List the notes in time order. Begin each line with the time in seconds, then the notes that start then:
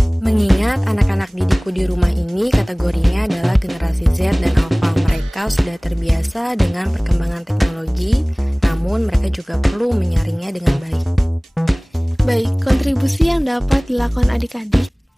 0.00 E2
0.13 closed hi-hat
0.25 D#2, closed hi-hat
0.39 closed hi-hat
0.50 B1, kick, snare, clap
0.76 G2, open hi-hat
0.90 closed hi-hat
1.01 F#2, kick, closed hi-hat
1.15 closed hi-hat
1.27 closed hi-hat
1.40 F#2, closed hi-hat
1.51 kick, snare, clap
1.66 closed hi-hat
1.78 A1, closed hi-hat
1.91 closed hi-hat
2.02 C#2, kick, closed hi-hat
2.16 closed hi-hat
2.29 closed hi-hat
2.42 closed hi-hat
2.53 A2, kick, snare, clap
2.67 closed hi-hat
2.78 B1, open hi-hat
2.93 C2, closed hi-hat
3.04 B1, kick, snare
3.30 snare
3.43 B2, snare
3.55 kick
3.69 snare
3.81 B1
4.06 E2, kick
4.20 D#2
4.31 B1, snare
4.45 C#2, snare
4.57 kick, snare
4.70 A2, snare
4.82 G#2, snare
4.96 G2, snare
5.08 F#1, kick, crash
5.21 closed hi-hat
5.34 closed hi-hat
5.46 F#1, closed hi-hat
5.58 kick, snare, clap
5.72 closed hi-hat
5.84 A1, closed hi-hat
5.97 closed hi-hat
6.09 C#2, kick, closed hi-hat
6.35 closed hi-hat
6.49 closed hi-hat
6.60 F#2, kick, snare, clap
6.74 closed hi-hat
6.85 D#2, open hi-hat
6.99 A1, closed hi-hat
7.11 G#1, kick, closed hi-hat
7.24 closed hi-hat
7.36 closed hi-hat
7.50 G#2, closed hi-hat
7.61 kick, snare, clap
7.87 B1, closed hi-hat
8.01 closed hi-hat
8.12 D#2, kick, closed hi-hat
8.26 closed hi-hat
8.38 C#2, closed hi-hat
8.52 closed hi-hat
8.63 G#1, kick, snare, clap
8.78 closed hi-hat
8.88 D2, open hi-hat
9.02 closed hi-hat
9.14 C#2, kick, closed hi-hat
9.40 closed hi-hat
9.54 C#2, closed hi-hat
9.64 kick, snare, clap
9.79 closed hi-hat
9.91 E2, closed hi-hat
10.04 closed hi-hat
10.16 G#2, kick, closed hi-hat
10.30 closed hi-hat
10.42 closed hi-hat
10.56 closed hi-hat
10.67 C#3, kick, snare, clap
10.82 closed hi-hat
10.92 E2, open hi-hat
11.06 F2, closed hi-hat
11.18 E2, kick, closed hi-hat
11.44 closed hi-hat
11.57 E3, closed hi-hat
11.68 kick, snare, clap
11.82 closed hi-hat
11.94 E2, closed hi-hat
12.08 closed hi-hat
12.19 G#2, kick, closed hi-hat
12.45 F#2, closed hi-hat
12.59 closed hi-hat
12.70 C#2, kick, snare, clap
12.95 G2, open hi-hat
13.09 closed hi-hat
13.21 F#1, kick, closed hi-hat
13.35 closed hi-hat
13.47 closed hi-hat
13.60 F#1, closed hi-hat
13.72 kick, snare, clap
13.86 closed hi-hat
13.98 A1, closed hi-hat
14.11 closed hi-hat
14.23 C#2, kick, closed hi-hat
14.37 closed hi-hat
14.49 closed hi-hat
14.62 closed hi-hat
14.74 F#2, kick, snare, clap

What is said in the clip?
Mengingat anak-anak didikku di rumah ini kategorinya adalah generasi Z dan Alpha, mereka sudah terbiasa dengan perkembangan teknologi, namun mereka juga perlu menyaringnya dengan baik. Baik, kontribusi yang dapat dilakukan adik-adik,